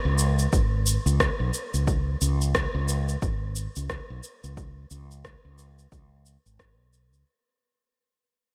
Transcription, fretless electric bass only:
0.05 C#2
0.53 G#1
1.06 C#2
1.40 B1
1.74 C#2
2.21 C#2
2.74 C#2
3.22 G#1
3.77 C#2
4.10 B1
4.44 C#2
4.91 C#2
5.45 C#2
5.92 C#2
6.46 G#1
6.79 B1
7.13 C#2

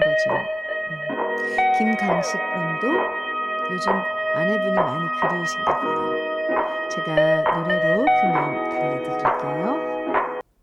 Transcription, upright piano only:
1.09 G#2 B3 D#4
1.15 F#4 A#4
2.90 G#2 B3 D#4 F#4
2.94 A#4
5.81 G#2 B3 D#4 F#4 A#4
6.49 E3 B3 D#4 F#4 G#4
8.25 E3 B3
8.29 D#4 F#4 G#4
10.06 E3 B3 D#4 F#4 G#4

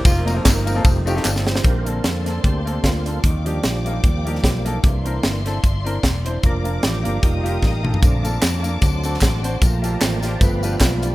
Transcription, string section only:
1.63 D5 F5 A5 C6
3.23 D5 G5 D6
4.84 D5 E5 C6
6.43 F5 A#5 D6
7.23 G5 D#6
8.02 A5 D6
8.82 F#5 C6
9.63 F5 G5 A5 A#5
10.41 D5 B5

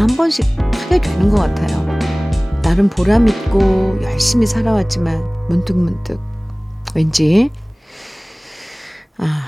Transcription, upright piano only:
Already playing: E3 B3 C#4 F#4 G#4
0.57 E3 B3 C#4 F#4 G#4
1.04 D#3 A#3 C#4 E4 G4
1.34 D#3 A#3 C#4 E4 G4
1.87 D#3 A#3 C#4 E4 G4
1.99 D#3 A#3 C#4 E4 G4
3.14 D#3 A#3 C#4 E4 G4
3.59 G#2 G#3 B3 F#4 B4

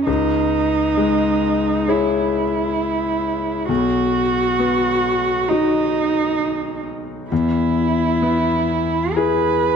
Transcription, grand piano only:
Already playing: G#4 C#5
0.07 C#2
0.97 G#3
1.88 G#4 C#5
3.69 B1
4.59 B3
5.51 D#4 F#4
7.32 E2
8.22 B3
9.16 E4 G#4

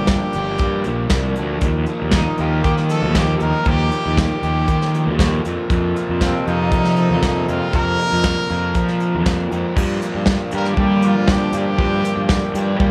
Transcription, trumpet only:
0.10 G4
2.14 D#4
2.41 F4
2.63 G4
2.90 A4
3.17 G4
3.37 A4
3.42 A#4
3.68 G4
4.20 G4
6.25 C4
6.47 D#4
7.49 F4
7.75 A#4
10.56 A#4
10.68 G4
10.80 G4
11.05 F4
11.31 G4
11.57 G4

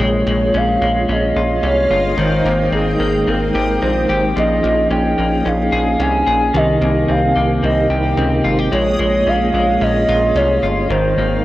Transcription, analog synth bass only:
0.00 A#1
0.27 A#1
0.54 A#1
0.82 A#1
1.09 A#1
1.36 A#1
1.63 C2
1.90 G1
2.18 G#1
2.45 G#1
2.72 G#1
3.00 G#1
3.28 G#1
3.55 G#1
3.82 A#1
4.10 G#1
4.37 A#1
4.64 A#1
4.91 A#1
5.19 A#1
5.46 A#1
5.72 A#1
6.00 C2
6.27 A#1
6.54 C2
6.81 C2
7.09 C2
7.36 C2
7.63 C2
7.90 C2
8.18 C#2
8.45 G#1
8.72 A#1
8.99 A#1
9.27 A#1
9.54 A#1
9.81 A#1
10.08 A#1
10.35 C2
10.63 G1
10.90 G#1
11.18 G#1

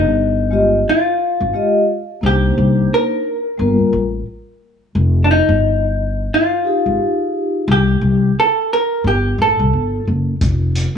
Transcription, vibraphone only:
0.51 G#3 F4 G4 D#5
1.53 G#3 F4 G4 D#5
2.21 A#3 D4 D#4 C5
3.58 G3 A#3 F4 A#4
6.64 D#4 F4 G4 G#4

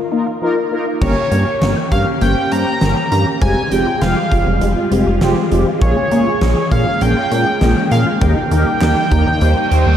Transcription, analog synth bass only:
1.02 G1
1.32 G2
1.62 G1
1.92 G2
2.22 G1
2.52 G2
2.82 G1
3.12 G2
3.42 F1
3.72 F1
4.02 F1
4.32 F1
4.47 F1
4.62 F1
4.92 F1
5.07 F1
5.22 F1
5.52 F1
5.81 A#1
6.12 A#2
6.42 A#1
6.72 A#2
7.02 A#1
7.32 A#2
7.61 A#1
7.91 A#2
8.22 D#2
8.51 D#2
8.82 D#2
9.12 D#2
9.27 D#2
9.42 D#2
9.71 D#2
9.87 D#2

